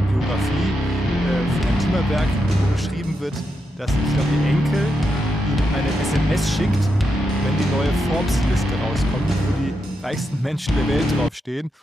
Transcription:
Already playing: C1
0.20 C1 C2 G2 C3
1.04 F1 F2 C3 F3
1.48 D#1 D#2 A#2
1.62 C1 C2 G2 C3, kick, open hi-hat
2.18 F1 F2 C3, kick, open hi-hat
2.32 C1 C2 G2
2.48 snare, open hi-hat
3.03 open hi-hat
3.33 muted distorted electric guitar stroke, muted fingered electric bass stroke, open hi-hat
3.87 D1 D2 A2 D3, kick, open hi-hat
4.18 snare, open hi-hat
4.74 open hi-hat
5.02 G#1 G#2 D#3 G#3, kick, open hi-hat
5.57 C1 C2 G2 C3, kick, open hi-hat
5.88 snare, open hi-hat
6.15 G#1 G#2 D#3 G#3, kick
6.44 open hi-hat
6.58 C1 C2 G2
6.73 open hi-hat
7.01 C1 C2 G2 C3, kick
7.29 open hi-hat
7.58 snare, open hi-hat
7.85 F1 F2 C3 F3, kick
8.14 open hi-hat
8.28 D#1 D#2 A#2, kick
8.42 C1 C2 G2 C3, kick, open hi-hat
8.97 F1 F2 C3, kick, open hi-hat
9.12 C1 C2 G2
9.28 snare, open hi-hat
9.83 open hi-hat
10.12 muted distorted electric guitar stroke, muted fingered electric bass stroke, open hi-hat
10.67 D1 D2 A2 D3, kick, open hi-hat
10.98 snare, open hi-hat

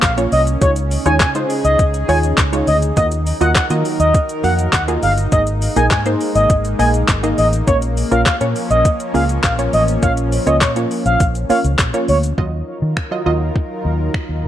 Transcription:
Already playing: A#3 C#4
0.02 A#1 F5, kick, snare, clap, closed hi-hat, shaker
0.17 A#3 C#4 F4 C#5, closed hi-hat, shaker
0.32 C2 D#5, open hi-hat, shaker
0.47 closed hi-hat, shaker
0.61 C#2 C#3 G#3 D#4 F4 G#4 C#5, kick, closed hi-hat, shaker
0.76 closed hi-hat, shaker
0.91 open hi-hat, shaker
1.06 D#2 G#3 D#4 F4 C#5 G#5, closed hi-hat, shaker
1.20 C#3 G#5, kick, snare, clap, closed hi-hat, shaker
1.35 G#3 D#4 F4 C5, closed hi-hat, shaker
1.50 open hi-hat, shaker
1.64 C#2 D#5, closed hi-hat, shaker
1.79 C#2, kick, closed hi-hat, shaker
1.94 closed hi-hat, shaker
2.09 D#2 G#3 D#4 F4 C#5 G#5, open hi-hat, shaker
2.23 closed hi-hat, shaker
2.37 C#2, kick, snare, clap, closed hi-hat, shaker
2.53 G#3 D#4 F4 C#5, closed hi-hat, shaker
2.67 D2 D#5, open hi-hat, shaker
2.82 closed hi-hat, shaker
2.97 D#2 D#3 F#3 A#3 F4 F#4 A#4 D#5, kick, closed hi-hat, shaker
3.12 closed hi-hat, shaker
3.27 open hi-hat, shaker
3.41 D#2 A#3 F4 F#4 D#5 F#5, closed hi-hat, shaker
3.55 F#5, kick, snare, clap, closed hi-hat, shaker
3.70 D#3 A#3 F4 F#4 D#5, closed hi-hat, shaker
3.85 open hi-hat, shaker
4.00 D#2 D#5, closed hi-hat, shaker
4.14 kick, closed hi-hat, shaker
4.29 closed hi-hat, shaker
4.44 F2 A#3 F#4 F5 F#5, open hi-hat, shaker
4.59 closed hi-hat, shaker
4.73 D#2 F#5, kick, snare, clap, closed hi-hat, shaker
4.88 A#3 F4 F#4 G#4, closed hi-hat, shaker
5.03 G1 F5, open hi-hat, shaker
5.18 closed hi-hat, shaker
5.32 G#1 G#3 A#3 D#4 G#4 D#5, kick, closed hi-hat, shaker
5.47 closed hi-hat, shaker
5.62 open hi-hat, shaker
5.76 A#1 A#3 D#4 G#4 D#5 G#5, closed hi-hat, shaker
5.90 G#2 G#5, kick, snare, clap, closed hi-hat, shaker
6.06 A#3 D#4 G#4 C5, closed hi-hat, shaker
6.21 open hi-hat, shaker
6.35 G#1 D#5, closed hi-hat, shaker
6.50 kick, closed hi-hat, shaker
6.65 closed hi-hat, shaker
6.79 A#1 A#3 D#4 G#4 D#5 G#5, open hi-hat, shaker
6.94 closed hi-hat, shaker
7.08 G#1, kick, snare, clap, closed hi-hat, shaker
7.23 A#3 D#4 G#4 D#5, closed hi-hat, shaker
7.38 A1 D#5, open hi-hat, shaker
7.53 closed hi-hat, shaker
7.67 A#1 F3 A#3 C#4 F4 C#5, kick, closed hi-hat, shaker
7.82 closed hi-hat, shaker
7.97 open hi-hat, shaker
8.11 A#1 A#3 C#4 F4 A#4 F5, closed hi-hat, shaker
8.26 F5, kick, snare, clap, closed hi-hat, shaker
8.41 A#2 A#3 C#4 F4 C#5, closed hi-hat, shaker
8.56 open hi-hat, shaker
8.70 A#1 D#5, closed hi-hat, shaker
8.85 kick, closed hi-hat, shaker
9.00 closed hi-hat, shaker
9.14 C#2 A#3 C#4 F4 G#4 F5, open hi-hat, shaker
9.29 closed hi-hat, shaker
9.43 A#1 F5, kick, snare, clap, closed hi-hat, shaker
9.58 A#3 C#4 F4 C#5, closed hi-hat, shaker
9.73 A1 D#5, open hi-hat, shaker
9.88 closed hi-hat, shaker
10.02 A#1 A#3 C#4 F4 C#5 F5, kick, closed hi-hat, shaker
10.17 closed hi-hat, shaker
10.32 open hi-hat, shaker
10.47 C#2 A#3 C#4 F4 C#5 D#5, closed hi-hat, shaker
10.61 A#2 C#5, kick, snare, clap, closed hi-hat, shaker
10.76 A#3 C#4 F4 C#5, closed hi-hat, shaker
10.91 open hi-hat, shaker
11.06 A#1 F5, closed hi-hat, shaker
11.20 A#1, kick, closed hi-hat, shaker
11.35 closed hi-hat, shaker
11.50 A#3 C#4 F4 C#5 F5, muted fingered electric bass stroke, open hi-hat, shaker
11.64 C#2, closed hi-hat, shaker
11.78 A#1, kick, snare, clap, closed hi-hat, shaker
11.94 A#3 C#4 F4 C#5, closed hi-hat, shaker
12.08 D2 C#5, open hi-hat, shaker
12.23 closed hi-hat, shaker
12.38 D#2 D#3 F#3 D#4 F4 A#4 D#5, kick
12.82 D#3
12.97 finger snap, kick
13.11 F#3 F4 D#5
13.26 D#2 F#3 F4 D#5
13.56 kick
13.85 D#2
14.14 finger snap, kick
14.29 D#2
14.44 F#1

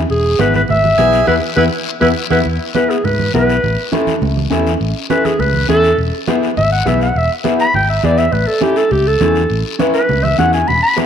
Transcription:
0.10 E1 G#4, high conga, long guiro
0.39 G#1 B3 E4 G#4 B4, high conga, short guiro
0.54 B4, high conga, short guiro
0.68 G#1 E5, high conga, low conga, long guiro
0.84 high conga
0.98 B1 B3 E4 G#4, high conga, short guiro
1.13 short guiro
1.27 E2 B3 E4 G#4 B4, high conga, long guiro
1.56 E2 B3 E4 G#4 B4, high conga, long guiro
2.01 E2 B3 E4 G#4 B4, high conga, long guiro
2.30 E2 B3 E4 G#4 B4, high conga, long guiro
2.45 E2, high conga, long guiro
2.75 B3 E4 G#4 B4, high conga, short guiro
2.90 G#4, short guiro
3.04 G#2 B4, high conga, low conga, long guiro
3.19 high conga
3.34 B1 B3 E4 G#4 B4, high conga, short guiro
3.49 short guiro
3.64 A1, high conga, low conga, long guiro
3.92 C#4 E4 A4, high conga, short guiro
4.07 high conga, short guiro
4.22 C#2, high conga, low conga, long guiro
4.37 high conga
4.50 E2 C#4 E4 A4, high conga, short guiro
4.67 short guiro
4.81 A1, high conga, long guiro
5.10 C#4 E4 A4 B4, high conga, short guiro
5.25 G#4, high conga, short guiro
5.39 C#2 B4, high conga, low conga, long guiro
5.53 high conga
5.68 E2 C#4 E4 A4, high conga, short guiro
5.84 short guiro
5.98 E1, high conga, long guiro
6.27 B3 E4 G#4, high conga, short guiro
6.43 short guiro
6.57 G#1 E5, high conga, low conga, long guiro
6.72 F#5
6.85 B1 B3 E4 G#4 E5, high conga, low conga, short guiro
7.01 F#5, short guiro
7.16 E1 E5, high conga, long guiro
7.44 B3 E4 G#4, high conga, short guiro
7.60 B5, short guiro
7.74 G#1 G5, high conga, low conga, long guiro
7.90 E5
8.03 E2 B3 E4 G#4 D5, high conga, short guiro
8.18 E5, short guiro
8.32 A1 B4, high conga, low conga, long guiro
8.47 A4
8.61 C#4 E4 G4 A4, high conga, short guiro
8.76 A4, short guiro
8.91 C#2 G4, high conga, low conga, long guiro
9.07 A4
9.21 E2 C#4 E4 G#4, high conga, low conga, short guiro
9.35 short guiro
9.50 A1, high conga, long guiro
9.79 C#4 E4 B4, high conga, short guiro
9.94 B4, short guiro
10.09 C#2, high conga, low conga, long guiro
10.23 E5, high conga
10.38 E2 C#4 E4 G#4 F#5, high conga, short guiro
10.53 G#5, short guiro
10.68 E1 B5, high conga, low conga, long guiro
10.83 B5
10.96 B3 E4 G#4, high conga, short guiro

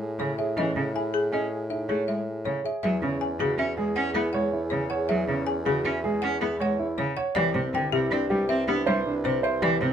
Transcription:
Already playing: A2
0.00 G#4
0.19 C#3 G#4 C#5
0.38 G#4 E5
0.57 E3 C#4 G#4 D#5
0.76 C#3 G#4
0.94 E4 G#4 G#5
1.14 G#4
1.32 C#4 G#4 D#5
1.52 G#4
1.70 D#4 G#4 E5
1.89 A3 G#4 C#5
2.08 G#3 G#4 E5
2.27 G#4
2.45 C#3 G#4 C#5
2.64 G#4 E5
2.83 E2 F#3 G#4 E5
3.02 C#3 C#4
3.21 G#5
3.40 C#3 F#4 G#4
3.58 C#4 E4 E5
3.77 G#3 G#4
3.96 C#4 F#5
4.15 B3 E4 G#4
4.33 G#3 C#5 F#5
4.53 E4
4.70 C#3 C#5
4.90 C#5 F#5
5.09 F#3 G#4 E5
5.28 C#3 C#4
5.47 G#5
5.66 C#3 F#4 G#4
5.85 C#4 E4 E5
6.04 G#3 G#4
6.22 C#4 F#5
6.41 B3 E4 G#4
6.60 G#3 C#5 F#5
6.79 E4
6.98 C#3 C#5
7.17 C#5 F#5
7.35 C2 E3 G4 B4 D5
7.54 C3 C4
7.73 D3 G5
7.92 C3 E4 G4
8.11 C4 D4 D5
8.30 G3 G4
8.49 C4 E5
8.68 B3 D4 G4
8.86 G3 C5 E5
9.05 D4
9.24 C3 C5
9.43 C5 E5
9.62 E3 G4 D5
9.81 C3 C4

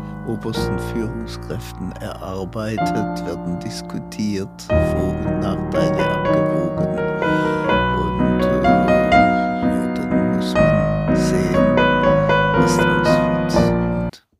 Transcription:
Already playing: G#1 F#3 G#3 D#4 B4
0.54 A#1 A#4
2.78 F3 D4 F5
4.70 D#1 D#2 D#5
5.25 D#3 F#3 D#4
5.74 D#3 F#3 D#4 C#5
5.99 B4
6.25 D#3 F#3 D#4 C#5
6.77 D#3 F#3 D#4
6.98 A#4
7.22 D#3 F#3 D#4 B4
7.45 A#4
7.64 C#5
7.69 B1 B4
8.19 F#3 B3 D#4
8.39 C#5
8.64 F#3 B3 D#4 F5
8.88 D#5
9.12 F#3 B3 D#4 F5
9.62 F#3 B3 D#4
10.11 F#3 B3 D#4
10.55 G#1 D#5
11.08 F#3 B3 D#4
11.54 F#3 B3 D#4 C#5
11.77 B4
12.03 G#1 C#5
12.29 B4
12.54 F3 B3 F4 A#4
12.79 B4
13.05 F3 B3 F4 D#5
13.54 A#1 F3 A#3 A#4 D5

